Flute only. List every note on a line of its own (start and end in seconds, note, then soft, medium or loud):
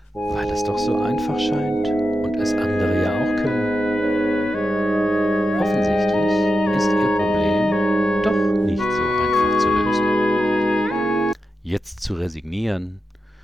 0.16 1.30 G#5 medium
1.28 1.85 F#5 soft
1.84 2.40 E5 soft
2.38 4.00 D#5 medium
4.00 4.55 C#5 soft
4.53 5.62 D#5 medium
5.60 6.15 G5 medium
6.14 8.24 A#5 medium
8.79 9.88 C#6 medium
9.86 10.41 B5 medium
10.40 10.90 A#5 medium
10.90 11.34 G#5 medium